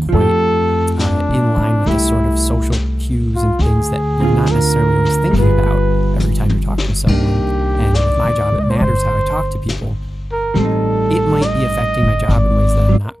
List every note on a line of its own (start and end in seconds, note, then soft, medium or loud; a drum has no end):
0.00 0.12 D#3 soft
0.00 0.12 C#4 soft
0.00 0.13 F4 medium
0.09 1.24 F2 medium
0.09 3.58 F3 soft
0.09 brush sweep soft
0.13 1.86 A3 soft
0.13 0.96 A4 loud
0.20 1.88 G4 medium
0.99 1.89 D4 medium
0.99 snare soft
0.99 hi-hat pedal soft
1.29 1.55 A2 medium
1.57 1.83 C3 medium
1.86 3.55 C2 medium
1.86 3.60 A3 soft
1.86 2.73 E4 medium
1.86 3.61 G4 soft
1.86 brush sweep soft
1.86 snare soft
2.72 snare soft
2.72 hi-hat pedal medium
3.36 3.63 F4 medium
3.59 5.29 D2 medium
3.59 4.53 G#4 medium
3.59 brush sweep soft
3.59 snare soft
4.20 5.34 D3 soft
4.20 5.34 C4 soft
4.20 5.35 F4 medium
4.25 5.36 G#4 soft
4.46 snare soft
4.46 hi-hat pedal medium
4.51 5.36 A#4 medium
5.05 snare soft
5.31 7.03 G1 medium
5.31 7.06 G3 medium
5.31 brush sweep soft
5.31 snare soft
5.36 7.09 B3 medium
5.36 7.10 F4 soft
5.36 6.18 B4 medium
5.43 7.12 G#4 medium
6.20 hi-hat pedal soft
6.20 high tom soft
6.49 high tom soft
6.78 snare medium
7.07 8.19 C2 medium
7.07 10.54 D#3 soft
7.07 10.57 A#3 soft
7.07 10.57 D4 soft
7.07 7.97 G4 medium
7.07 brush sweep soft
7.07 kick medium
7.07 crash medium
7.94 8.61 D5 medium
7.94 snare soft
7.94 hi-hat pedal medium
8.24 8.50 D2 medium
8.52 8.79 C#2 medium
8.60 8.72 D5 medium
8.60 8.65 D#5 medium
8.70 8.78 C5 medium
8.77 8.84 D5 medium
8.81 10.51 G1 medium
8.81 9.69 C5 medium
8.81 brush sweep soft
9.68 snare soft
9.68 hi-hat pedal medium
10.32 10.60 A#4 medium
10.54 11.98 A1 medium
10.54 12.29 G3 soft
10.54 brush sweep soft
10.54 snare soft
10.59 12.31 C4 soft
10.59 11.46 A4 medium
10.65 12.34 D#4 medium
11.41 12.34 D#5 loud
11.41 snare soft
11.41 hi-hat pedal soft
12.02 12.27 G1 medium
12.29 12.99 G#1 medium
12.29 12.99 D5 medium
12.29 brush sweep soft
12.29 snare soft
12.89 12.99 F#3 soft
12.89 12.99 C4 medium
12.95 12.99 F4 medium